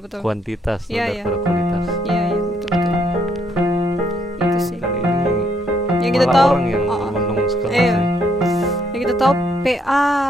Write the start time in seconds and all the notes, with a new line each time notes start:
1.25 G#3 G#4 C5
1.46 F3 F4 F5
1.87 G#3 G#4 C5
2.09 F3 F4 F5
2.30 G#3 G#4 C5
2.71 F3 F4 F5
2.93 F3 F4 F5
3.14 G#3 G#4 A#4
3.56 F3 F4 F5
3.98 G#3 G#4 A#4
4.41 F3 F4 F5
4.83 G#3 G#4 C5
5.04 F3 F4 F5
5.25 G#3 G#4 C5
5.67 G#3 G#4 C5
5.89 F3 F4 F5
6.31 F3 F4 F5
6.73 G#3 G#4 C5
7.15 G#3 G#4 C5
7.36 G#3 G#4 C5
7.78 F3 F4 F5
8.20 G#3 G#4 C5
8.41 F3 F4 F5
8.62 G#3 G#4 C5
9.04 G#3 G#4 C5
9.25 F3 F4 F5